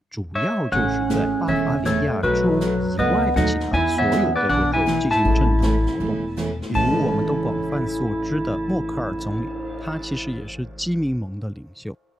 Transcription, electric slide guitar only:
0.35 0.70 C#5 medium
0.35 0.72 E5 medium
0.72 1.44 C#5 medium
0.72 1.50 F#5 medium
1.48 1.83 C#5 medium
1.48 1.83 E5 medium
1.86 2.21 A4 medium
1.86 2.21 C#5 medium
2.23 2.95 F#4 medium
2.23 2.98 B4 medium
2.99 3.34 B4 medium
2.99 3.36 D#5 medium
3.36 3.72 D#5 medium
3.36 3.74 F#5 medium
3.74 3.97 E5 medium
3.74 3.99 G#5 loud
3.98 4.34 C#5 medium
3.98 4.33 E5 medium
4.36 4.49 B4 medium
4.36 4.49 D5 medium
4.49 4.72 D5 medium
4.49 4.72 F#5 loud
4.73 5.09 E5 medium
4.73 5.09 G#5 medium
5.11 6.58 E5 medium
5.11 6.58 A5 medium
6.75 10.53 A5 medium

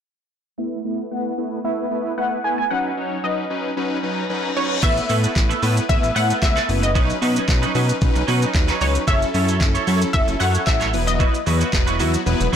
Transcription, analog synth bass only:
4.83 5.00 A1 loud
5.10 5.27 A2 medium
5.36 5.53 A1 loud
5.63 5.80 A2 loud
5.90 5.99 A1 loud
6.03 6.11 A1 medium
6.16 6.33 A2 loud
6.42 6.60 C#2 loud
6.69 6.97 F#1 medium
6.96 7.13 B1 loud
7.22 7.39 B2 medium
7.48 7.66 B1 loud
7.75 7.92 B2 loud
8.02 8.11 B1 loud
8.16 8.24 B1 loud
8.28 8.45 B2 loud
8.55 8.72 D#2 medium
8.81 8.98 C#2 medium
9.08 9.25 F#1 loud
9.34 9.62 F#2 loud
9.61 9.78 F#1 loud
9.87 10.05 F#2 medium
10.14 10.23 F#1 loud
10.28 10.36 F#1 loud
10.41 10.58 F#2 medium
10.67 10.95 A1 loud
10.94 11.28 E1 medium
11.47 11.64 E2 loud
11.73 12.01 E1 loud
12.00 12.17 E2 loud
12.26 12.35 E1 loud
12.40 12.48 E1 loud

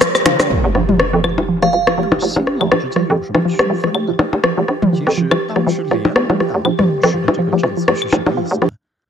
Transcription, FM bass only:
0.64 0.71 F1 medium
0.75 0.83 A#1 medium
1.13 1.20 F2 medium
1.38 1.44 D#1 medium
1.62 1.69 F1 medium
1.73 1.82 D#1 medium
1.98 2.14 F1 medium
2.22 2.31 F1 medium
2.36 2.43 F1 medium
2.61 2.67 F1 medium
2.71 2.80 A#1 medium
3.10 3.16 F2 loud
3.35 3.41 D#1 medium
3.59 3.66 F1 medium
3.70 3.78 D#1 medium
3.94 4.11 F1 medium
4.19 4.27 F1 loud
4.33 4.39 F1 loud
4.58 4.64 F1 loud
4.68 4.77 A#1 medium
5.07 5.13 F2 medium
5.31 5.38 D#1 medium
5.56 5.62 F1 medium
5.67 5.75 D#1 medium
5.91 6.07 F1 medium
6.16 6.24 F1 medium
6.30 6.36 F1 medium
6.54 6.61 F1 medium
6.65 6.73 A#1 medium
7.04 7.10 F2 loud
7.28 7.35 D#1 medium
7.53 7.59 F1 medium
7.63 7.72 D#1 medium
7.88 8.04 F1 medium
8.13 8.21 F1 medium
8.26 8.33 F1 loud
8.51 8.57 F1 loud
8.62 8.69 A#1 medium

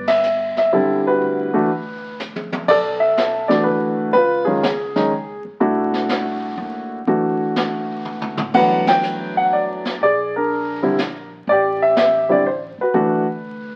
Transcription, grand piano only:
0.00 0.21 B4 medium
0.08 0.57 E5 loud
0.58 0.74 E5 medium
0.72 1.48 D3 medium
0.72 1.48 G3 medium
0.72 1.48 C4 medium
0.72 1.48 E4 medium
0.72 1.04 A4 medium
1.07 1.53 F#4 medium
1.07 2.16 B4 medium
1.54 1.68 E3 medium
1.54 1.68 A3 medium
1.54 1.69 D4 medium
1.54 1.68 F#4 medium
2.68 3.47 A4 medium
2.68 2.76 D5 loud
3.00 3.46 E5 medium
3.48 4.11 E3 medium
3.48 4.11 A3 medium
3.48 4.11 D4 medium
3.48 4.11 F#4 medium
3.48 3.64 D5 medium
3.64 4.10 B4 medium
4.13 4.44 B4 loud
4.17 4.45 F4 medium
4.45 4.61 D#3 medium
4.45 4.61 G#3 medium
4.45 4.61 C#4 medium
4.45 4.61 F4 medium
4.45 5.40 G#4 medium
4.95 5.10 D#3 medium
4.95 5.10 G#3 medium
4.95 5.10 C#4 medium
4.95 5.10 D#4 medium
5.60 6.98 A3 medium
5.60 6.98 D4 medium
5.60 6.98 E4 medium
5.60 6.98 F#4 medium
7.07 8.45 E3 medium
7.07 8.45 A3 medium
7.07 8.45 D4 medium
7.07 8.45 F#4 medium
8.54 9.91 E3 medium
8.54 9.92 F#3 medium
8.54 9.91 A3 medium
8.54 9.91 D4 medium
8.54 9.33 B4 medium
8.54 8.85 F#5 loud
8.89 9.33 G5 loud
9.37 9.53 F#5 medium
9.53 10.01 D5 medium
10.03 10.80 G#4 medium
10.03 10.33 D5 loud
10.36 11.29 D4 medium
10.36 11.29 A#4 medium
10.82 10.97 D3 medium
10.82 10.97 G3 medium
10.82 10.97 C4 medium
10.82 10.97 E4 medium
11.49 12.27 G4 medium
11.49 11.79 D5 loud
11.82 11.96 E5 loud
11.98 12.31 E5 loud
12.29 12.43 D3 medium
12.29 12.43 G3 medium
12.29 12.44 C4 medium
12.29 12.44 E4 medium
12.29 12.45 D5 medium
12.46 12.54 C5 medium
12.81 12.93 F#4 medium
12.81 13.76 B4 medium
12.94 13.24 E3 medium
12.94 13.24 A3 medium
12.94 13.24 D4 medium
12.94 13.24 F#4 medium

